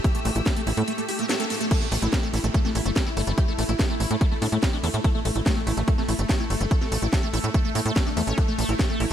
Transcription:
Already playing: A3 G4 E6
0.04 A3 G4, kick, closed hi-hat, ride
0.15 A3, closed hi-hat
0.25 A1 A3, open hi-hat, ride
0.36 A1 A3 E4, closed hi-hat
0.46 A3, kick, snare, closed hi-hat, ride
0.56 A3, closed hi-hat
0.67 A1 A3 E4, open hi-hat, ride
0.77 A2 A3, closed hi-hat
0.88 A3, closed hi-hat, ride
0.98 A3, closed hi-hat
1.09 E4 G4, open hi-hat, ride
1.19 A3 A#3, closed hi-hat
1.29 A3 A#3, snare, closed hi-hat, ride
1.40 A3 A4, closed hi-hat
1.50 A3, open hi-hat, ride
1.61 A3, closed hi-hat
1.71 A3 E4 A4, kick, closed hi-hat, ride, crash
1.81 A3
1.92 A1 A3, open hi-hat, ride
2.02 A1 A3 E4, closed hi-hat
2.13 A3, kick, snare, closed hi-hat, ride
2.23 A3
2.34 A1 A3 E4, open hi-hat, ride
2.44 A1 A3, closed hi-hat
2.54 A3, kick, closed hi-hat, ride
2.65 A3, snare
2.75 A1 A3 E4, open hi-hat, ride
2.86 G1 A3, closed hi-hat
2.96 A3, kick, snare, closed hi-hat, ride
3.06 A3 E4
3.17 G1 A3, open hi-hat, ride
3.27 G1 A3, closed hi-hat
3.38 A3 G4, kick, closed hi-hat, ride
3.48 A3
3.58 A1 A3, open hi-hat, ride
3.69 A1 A3 E4, closed hi-hat
3.79 A3, kick, snare, closed hi-hat, ride
3.90 A3
4.00 A1 A3 E4, open hi-hat, ride
4.11 A2 A3, closed hi-hat
4.21 A3, kick, closed hi-hat, ride
4.31 A3
4.42 A2 A3 D4, open hi-hat, ride
4.52 A2 A3, closed hi-hat
4.63 A3, kick, snare, closed hi-hat, ride
4.73 A3 D4
4.84 E2 A3, open hi-hat, ride
4.94 A2 A3, closed hi-hat
5.04 A3 A4, kick, closed hi-hat, ride
5.15 A3
5.25 A1 A3, open hi-hat, ride
5.36 A1 A3 E4, closed hi-hat
5.46 A3, kick, snare, closed hi-hat, ride
5.56 A3
5.67 A1 A3 E4, open hi-hat, ride
5.77 A1 A3, closed hi-hat
5.88 A3, kick, closed hi-hat, ride
5.98 A3, snare
6.09 A1 A3 E4, open hi-hat, ride
6.19 G1 A3, closed hi-hat
6.29 A3, kick, snare, closed hi-hat, ride
6.40 A3 E4
6.50 G1 A3, open hi-hat, ride
6.61 G1 A3, closed hi-hat
6.71 A3 A4, kick, closed hi-hat, ride
6.81 A3, snare
6.92 A1 A3, open hi-hat, ride
7.02 A1 A3 E4, closed hi-hat
7.13 A3, kick, snare, closed hi-hat, ride
7.23 A3
7.34 A1 A3 E4, open hi-hat, ride
7.44 A2 A3, closed hi-hat
7.54 A3, kick, closed hi-hat, ride
7.65 A3
7.75 A2 A#3 E4, open hi-hat, ride
7.86 A2 A3, closed hi-hat
7.96 G3 A3, kick, snare, closed hi-hat, ride
8.06 A3 D4
8.17 E2 A3, open hi-hat, ride
8.27 A1 A3 C#4, closed hi-hat
8.38 A#3 E4 A4, kick, closed hi-hat, ride
8.48 A3
8.59 A1 A3, open hi-hat, ride
8.69 A1 A#3 E4, closed hi-hat
8.79 A3, kick, snare, closed hi-hat, ride
8.90 A3
9.00 A1 A#3 E4, open hi-hat, ride

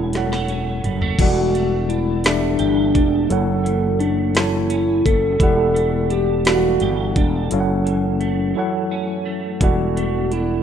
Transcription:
Already playing: E1 F#2 F#3 A3 C#4 E4 A4 C#5 F#5
0.13 F#3 G3 E4 A4 C#5, snare, closed hi-hat
0.18 F#5
0.32 A3, snare
0.48 C#4, closed hi-hat
0.84 F#1 G3, closed hi-hat, mid tom
1.01 A3, floor tom
1.19 E1 E3 G3 E4 F#4 A4 D5 F#5, kick, closed hi-hat, crash
1.54 A3, closed hi-hat
1.89 D4 E4, closed hi-hat
2.24 E3 A3 D4 E4 G4 A4 D5 E5, snare, closed hi-hat
2.59 G1 G4, closed hi-hat
2.94 E1 D4, kick, closed hi-hat
3.29 F#1 F#2 F#3 E4 A4 C#5 F#5, closed hi-hat
3.64 E3, closed hi-hat
4.00 A3 D4, closed hi-hat
4.34 E3 F#3 E4 A4 C#5 A5, snare, closed hi-hat
4.70 C#4, closed hi-hat
5.05 F#1 A3 A4, kick, closed hi-hat
5.39 E1 E3 E4 G4 A4 D5 F#5, kick, closed hi-hat
5.74 A3, closed hi-hat
6.10 D4 G4, closed hi-hat
6.45 E3 G3 A3 E4 F#4 A4 D5 F5, snare, closed hi-hat
6.55 F#5
6.80 G1 G4, closed hi-hat
7.16 E1 D4, kick, closed hi-hat
7.50 F#1 F#2 F#3 C#4 E4 A4 C#5 F5, closed hi-hat
7.60 F#5
7.86 E3, closed hi-hat
8.20 A3, closed hi-hat
8.55 E3 F#3 E4 A4 C#5 F#5
8.91 C#4
9.25 A3
9.61 E1 E3 E4 F#4 A4 D5 F#5, kick, closed hi-hat
9.68 G3
9.97 A3, closed hi-hat
10.31 D4 E4, closed hi-hat

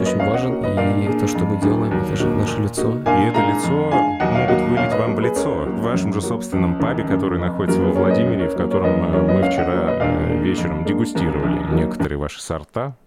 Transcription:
Already playing: F#2 A#3 C#4 F#4 A#4 B4 C#5 D#5
0.06 B4 D#5
0.20 C#2 C#5 F5
0.34 D#5 F#5
0.49 A#3 C#4 F#4
0.64 B4 D#5
0.77 A#2 D4 D5 F5
1.06 A#3 D4 G#4
1.35 F2
1.62 D1 D2
1.91 D#2 F#3
2.19 A#3 D#4 F#4
2.48 A#2
2.77 A#3 D#4 F#4
3.06 A#2 D4 F5 G#5
3.34 G#3 D4 F4 F5 A#5
3.63 F2
3.91 G#3 D4 F4 F5 G#5
4.20 D#2 F#3 D#5 F#5
4.35 C#5 F5
4.48 F#3 A#3 F#4 D#5 F#5
4.77 A#2 C#5 F5
4.91 B4 D#5
5.06 F#3 A#3 F#4
5.22 G#4 B4
5.36 C#2 A#4 C#5
5.65 F#3 A#3 F#4
5.94 F#2
6.23 F#3 A#3 F#4
6.52 C#2 F3
6.80 D#1 D#2
7.10 F#1 F#2
7.38 F1 F2
7.68 F#2 A#3 F#4 A#4
7.82 G#4 B4
7.96 F#3 A#3 C#4 A#4 C#5
8.11 B4 D#5
8.26 C#2
8.40 A#4 C#5
8.56 F#3 A#3 C#4
8.71 A#4 C#5
8.84 F#2 A#3 B4 D#5
9.13 F#3 A#3 C#4 A#4 C#5
9.28 B4 D#5
9.43 C#2 C#5 F5
9.58 D#5 F#5
9.72 F#3 A#3 C#4
9.88 B4 D#5
10.00 A#2 D4 D5 F5
10.29 G#3 A#3 D4
10.58 F2
10.85 G#3 A#3 D4
11.15 D#1 D#2
11.43 A#1
11.71 F#3 A#3 D#4
12.00 D#1 D#2

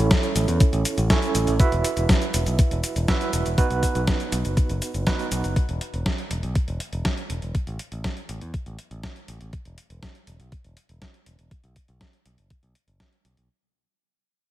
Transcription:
Already playing: C#4 E4 A4 C#5
0.11 kick, snare, closed hi-hat, cabasa
0.23 closed hi-hat, cabasa
0.35 A1, closed hi-hat, cabasa
0.48 E2, closed hi-hat, cabasa
0.60 kick, closed hi-hat, cabasa
0.73 A1, closed hi-hat, cabasa
0.85 closed hi-hat, cabasa
0.98 A1, closed hi-hat, cabasa
1.10 C#4 E4 A4 C#5, kick, snare, closed hi-hat, cabasa
1.22 closed hi-hat, cabasa
1.35 A1, closed hi-hat, cabasa
1.47 A1, closed hi-hat, cabasa
1.60 E4 F#4 B4 E5, kick, closed hi-hat, cabasa
1.72 E1, closed hi-hat, cabasa
1.84 closed hi-hat, cabasa
1.97 E1, closed hi-hat, cabasa
2.09 kick, snare, closed hi-hat, cabasa
2.22 closed hi-hat, cabasa
2.34 E1, closed hi-hat, cabasa
2.46 B1, closed hi-hat, cabasa
2.59 kick, closed hi-hat, cabasa
2.71 E1, closed hi-hat, cabasa
2.84 closed hi-hat, cabasa
2.96 E1, closed hi-hat, cabasa
3.08 E4 F#4 B4 E5, kick, snare, closed hi-hat, cabasa
3.21 closed hi-hat, cabasa
3.33 E1, closed hi-hat, cabasa
3.45 E1, closed hi-hat, cabasa
3.58 B3 D#4 F#4 B4, kick, closed hi-hat, cabasa
3.70 B1, closed hi-hat, cabasa
3.83 kick, closed hi-hat, cabasa
3.95 B1, closed hi-hat, cabasa
4.07 kick, snare, closed hi-hat, cabasa
4.20 closed hi-hat, cabasa
4.32 B1, closed hi-hat, cabasa
4.45 F#1, closed hi-hat, cabasa
4.57 kick, closed hi-hat, cabasa
4.69 F#1, closed hi-hat, cabasa
4.82 closed hi-hat, cabasa
4.94 F#1, closed hi-hat, cabasa
5.07 B3 D#4 F#4 B4, kick, snare, closed hi-hat, cabasa
5.19 closed hi-hat, cabasa
5.32 B1, closed hi-hat, cabasa
5.44 F#1, closed hi-hat, cabasa
5.56 kick, closed hi-hat
5.69 E1, closed hi-hat
5.81 closed hi-hat
5.94 E1, closed hi-hat
6.06 kick, snare, closed hi-hat
6.18 closed hi-hat
6.31 E1, closed hi-hat
6.43 B1, closed hi-hat
6.55 kick, closed hi-hat
6.68 E1, closed hi-hat
6.80 closed hi-hat
6.93 E1, closed hi-hat
7.05 kick, snare, closed hi-hat
7.17 closed hi-hat
7.30 E1, closed hi-hat
7.42 E1, closed hi-hat
7.55 kick, closed hi-hat
7.67 A1, closed hi-hat
7.79 closed hi-hat
7.92 A1, closed hi-hat
8.04 kick, snare, closed hi-hat
8.17 closed hi-hat
8.29 A1, closed hi-hat
8.41 E2, closed hi-hat
8.54 kick, closed hi-hat
8.66 A1, closed hi-hat
8.79 closed hi-hat
8.91 A1, closed hi-hat
9.03 kick, snare, closed hi-hat
9.16 closed hi-hat
9.28 A1, closed hi-hat
9.41 A1, closed hi-hat
9.53 kick, closed hi-hat
9.65 E1, closed hi-hat
9.78 closed hi-hat
9.90 E1, closed hi-hat
10.03 kick, snare, closed hi-hat
10.15 closed hi-hat
10.27 E1, closed hi-hat
10.40 B1, closed hi-hat
10.52 kick, closed hi-hat
10.64 E1, closed hi-hat
10.77 closed hi-hat
10.89 E1, closed hi-hat
11.02 kick, snare, closed hi-hat
11.14 closed hi-hat
11.26 E1, closed hi-hat
11.39 E1, closed hi-hat
11.51 kick, closed hi-hat
11.64 B1, closed hi-hat
11.76 kick, closed hi-hat
11.88 B1, closed hi-hat
12.01 kick, snare, closed hi-hat
12.13 closed hi-hat
12.26 B1, closed hi-hat
12.38 F#1, closed hi-hat
12.50 kick, closed hi-hat
12.63 B1, closed hi-hat
12.75 closed hi-hat
12.88 F#1, closed hi-hat
13.00 kick, snare, closed hi-hat
13.12 closed hi-hat
13.25 B1, closed hi-hat
13.37 B1, closed hi-hat

